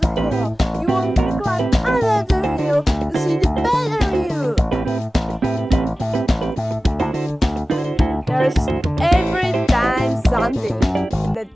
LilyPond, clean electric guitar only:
\new Staff \with { instrumentName = "Clean electric guitar" } { \time 4/4 \key a \dorian \tempo 4 = 106 r16 <c' g' b'>16 <c' g' b'>16 r8. <c' g' b'>16 <c' g' b'>16 <c' g' b'>16 r8 <c' g' b'>16 r16 <c' g' b'>16 r8 | r16 <e' fis' c''>16 <e' fis' c''>16 r8. <e' fis' c''>16 <e' fis' c''>16 r16 <e' fis' c''>16 r8. <e' fis' c''>16 r8 | r16 <c' g' b'>16 <c' g' b'>16 r8. <c' g' b'>16 <c' g' b'>16 <c' g' b'>16 r8 <c' g' b'>16 r16 <c' g' b'>16 r8 | r16 <e' fis' c''>16 <e' fis' c''>16 r8. <e' fis' c''>16 <e' fis' c''>16 <e' fis' c''>16 r8 <e' fis' c''>16 r16 <e' fis' c''>16 r8 |
<e' g' c''>8 r16 <e' g' c''>16 r16 <e' g' c''>16 <e' g' c''>16 r8 <e' g' c''>16 r8. <e' g' d''>16 r8 | }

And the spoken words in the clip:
the hill. You won't climb another hill to see the better view. There's every time something that